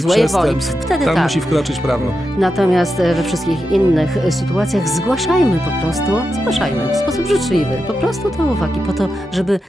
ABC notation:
X:1
M:3/4
L:1/16
Q:1/4=152
K:C
V:1 name="Violin section"
g4 e4 e4- | e4 ^f2 f2 e2 d2 | g12 | e4 e2 f2 g4 |
[K:G] a4 g2 f2 e4 | a4 g2 f2 f4 | g4 g4 g2 a2 | b4 b4 f2 z2 |]
V:2 name="Violin section"
E2 G2 c4 A2 G2 | ^F2 G2 A6 z2 | G2 B2 d4 B2 A2 | G2 B2 c6 z2 |
[K:G] A4 a4 g4 | f4 e4 d4 | G2 B2 e3 d c B2 A | A4 G4 z4 |]
V:3 name="Viola section"
z4 E8 | D4 C4 D4 | E4 D8 | C12 |
[K:G] E4 F4 E4 | D4 C8 | B,4 G,8 | D8- D2 z2 |]
V:4 name="Cello section" clef=bass
C,12 | C,12 | B,,12 | C,12 |
[K:G] C,12 | D,,12 | E,,8 C,,4 | D,,8- D,,2 z2 |]
V:5 name="Double bass section" clef=bass
C,,12 | C,,12 | B,,,12 | C,,12 |
[K:G] C,,12 | D,,12 | E,,,8 C,,4 | D,,8- D,,2 z2 |]